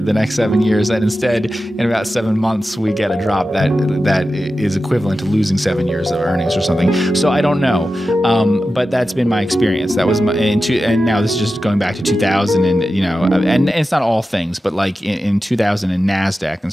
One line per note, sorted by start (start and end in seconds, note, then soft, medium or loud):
0.00 0.46 D3 soft
0.00 0.47 B3 soft
0.00 0.48 C#4 soft
0.00 0.40 F4 soft
0.42 3.62 G#3 medium
0.42 3.60 F4 medium
0.48 3.63 A#3 medium
0.48 3.65 F#4 medium
2.88 3.09 G#4 soft
2.88 3.08 C#5 medium
3.10 3.25 A#4 medium
3.10 3.26 F5 medium
3.26 3.48 A#4 medium
3.26 3.47 D#5 medium
3.49 3.87 G#4 soft
3.49 3.87 C#5 medium
3.60 6.39 D3 medium
3.60 6.41 B3 medium
3.67 6.43 C#4 medium
3.67 5.64 F#4 medium
5.69 5.90 F#4 soft
5.69 5.89 B4 medium
5.89 6.06 G#4 soft
5.89 6.06 C#5 medium
6.06 6.28 B4 medium
6.06 6.27 F5 medium
6.28 6.45 C#5 medium
6.28 6.45 F#5 medium
6.46 6.68 G#4 medium
6.46 6.67 D5 medium
6.68 7.07 G#4 soft
6.68 7.07 C#5 medium
6.82 10.00 F#3 medium
6.82 9.22 A#3 medium
6.88 9.24 C#4 medium
6.88 7.63 G#4 loud
6.92 9.25 F#4 medium
7.69 8.04 F#4 medium
8.08 8.66 A#4 medium
9.26 9.47 F4 medium
9.26 9.47 A#4 medium
9.51 9.88 C#4 medium
9.51 9.88 F#4 medium
9.90 10.27 A#3 medium
9.90 10.27 F4 medium
10.01 12.00 E3 medium
10.01 12.02 B3 medium
10.08 10.83 G#4 loud
10.08 12.05 G#4 medium
10.08 12.03 D#5 medium
10.88 11.23 E4 medium
11.28 11.63 F#4 medium
12.02 13.24 E3 soft
12.02 13.25 B3 soft
12.02 13.26 D#4 soft
12.07 13.27 G#4 medium
12.07 12.27 G#4 medium
12.48 12.83 A#4 medium
13.21 13.71 F#3 medium
13.21 13.71 C#4 medium
13.28 13.71 D#4 medium
13.28 13.71 A#4 medium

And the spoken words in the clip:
the next seven years. And instead, in about seven months, we get a drop that that is equivalent to losing seven years of earnings or something. So I don't know. Um, but that's been my experience. That was my, in two, and now this is just going back to 2000 and, you know, and it's not all things, but like in, in 2000 and NASDAQ and